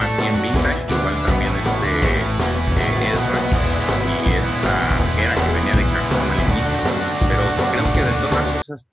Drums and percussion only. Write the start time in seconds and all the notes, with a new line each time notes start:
0.18 snare, open hi-hat, tambourine
0.54 kick, snare, open hi-hat
0.91 snare, open hi-hat, tambourine
1.27 kick, snare, open hi-hat
1.65 snare, open hi-hat, tambourine
2.02 kick, snare, open hi-hat
2.39 snare, open hi-hat, tambourine
2.68 kick
2.77 kick, snare
2.96 snare
3.13 snare, tambourine
3.34 snare
3.52 kick, crash
3.88 snare, open hi-hat, tambourine
4.26 kick, open hi-hat
4.62 snare, open hi-hat, tambourine
4.91 kick
4.99 kick, open hi-hat
5.36 snare, open hi-hat, tambourine
5.73 kick, open hi-hat
6.10 snare, open hi-hat, tambourine
6.38 kick
6.48 kick, open hi-hat
6.85 snare, open hi-hat, tambourine
7.21 kick, open hi-hat
7.58 snare, open hi-hat, tambourine
7.85 kick
7.94 kick, open hi-hat
8.31 snare, open hi-hat, tambourine